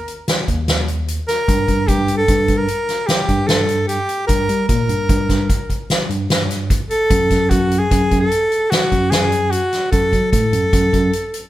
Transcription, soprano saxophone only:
0.00 0.24 A#4 medium
1.28 1.89 A#4 medium
1.88 2.16 G4 medium
2.17 2.59 A4 medium
2.57 3.08 A#4 medium
3.07 3.49 G4 medium
3.47 3.87 A4 medium
3.88 4.25 G4 medium
4.27 4.65 A#4 medium
4.68 5.85 A#4 medium
6.90 7.51 A4 medium
7.50 7.80 F#4 medium
7.79 8.20 G#4 medium
8.20 8.72 A4 medium
8.70 9.12 F#4 medium
9.11 9.52 G#4 medium
9.51 9.91 F#4 medium
9.91 10.29 A4 medium
10.32 11.49 A4 medium

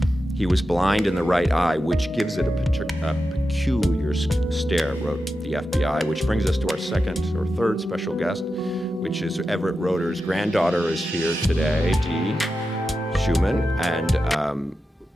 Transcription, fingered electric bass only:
0.00 1.46 B1 loud
2.41 2.79 B1 medium
2.89 3.27 D#2 medium
3.36 3.74 C#2 medium
3.84 5.70 D2 loud
6.22 6.60 C2 medium
7.17 7.55 E2 medium
11.46 12.04 A1 loud
12.89 muted fingered electric bass stroke soft
13.14 13.36 G1 medium
13.36 13.74 C2 loud
14.09 14.27 A1 medium

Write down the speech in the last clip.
He was blind in the right eye, which gives it a, a peculiar stare, wrote the FBI, which brings us to our second or third special guest, which is Everett Roeder's granddaughter is here today, Dee Schumann, and um,